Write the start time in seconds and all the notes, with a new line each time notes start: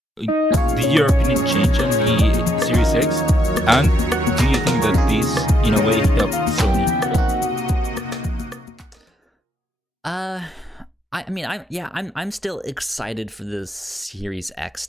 0.28 D#5
0.50 A#2 F3 C#4 D#4 G#4 C#5, kick, low conga, shaker
0.55 F4 G#4 C#5 F5
0.69 shaker
0.81 C#5, high conga, shaker
0.97 cross-stick, shaker
1.08 kick, shaker
1.24 shaker
1.36 high conga, shaker
1.52 shaker
1.64 C#5, kick, low conga, shaker
1.79 cross-stick, high conga, shaker
1.92 shaker
2.07 high conga, shaker
2.19 D#5, kick, shaker
2.34 high conga, shaker
2.46 D#5, low conga, shaker
2.62 cross-stick, shaker
2.71 D#2 D#3 F#3 C#4 F4 C#5, kick, low conga, shaker
2.76 F#4 A#4
2.89 shaker
3.02 high conga, shaker
3.17 shaker
3.28 kick, shaker
3.44 shaker
3.56 cross-stick, high conga, shaker
3.72 snare, shaker
3.84 kick, low conga, shaker
3.99 high conga, shaker
4.12 F#5, cross-stick, shaker
4.27 high conga, shaker
4.39 D#4 G#4 A#5, kick, clap, shaker
4.54 cross-stick, snare, high conga, shaker
4.67 F4 A#4, snare, low conga, shaker
4.82 G#4 C#5, shaker
4.91 C3 C#3 D#3 D#4 F4 D#5, kick, low conga, shaker
4.96 F4 G#4
5.09 shaker
5.22 high conga, shaker
5.37 cross-stick, shaker
5.49 kick, shaker
5.65 shaker
5.76 C#5, high conga, shaker
5.92 shaker
6.04 kick, low conga, shaker
6.19 cross-stick, high conga, shaker
6.32 F5, shaker
6.47 high conga, shaker
6.58 C#3 B3 C#4 E4 G4 E5 G5, kick, clap, shaker
6.74 high conga, shaker
6.87 low conga, shaker
7.02 F#5, cross-stick, shaker
7.11 C3 A#3 C4 F#4 D#5, kick, low conga, shaker
7.16 D#4 F#4
7.29 shaker
7.42 high conga, shaker
7.57 shaker
7.69 kick, shaker
7.85 shaker
7.97 cross-stick, high conga, shaker
8.12 cross-stick, snare, shaker
8.24 kick, low conga, shaker
8.39 high conga, shaker
8.52 cross-stick, shaker
8.67 high conga, shaker
8.79 F#5, kick, clap, shaker
8.94 A#4 D#5, cross-stick, snare, high conga, shaker
9.07 F#4 C5 G#5, snare, low conga, shaker
9.22 F4 A#4, shaker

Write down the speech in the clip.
Did your opinion change on the Series X? And do you think that this, in a way, helped Sony? Uh, I, I mean, I yeah, I'm I'm still excited for the Series X.